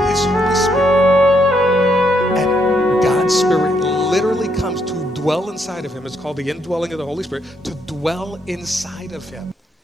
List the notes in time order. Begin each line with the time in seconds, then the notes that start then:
Already playing: F#1 F#3 G#4 B5
0.34 A4
0.74 C#5
1.51 B4
1.72 C#5
2.21 F#4
2.30 A3 F#4
2.69 G#3
2.79 D#4
3.39 G#4
3.89 G#4
4.28 B3
5.48 F#1 F#3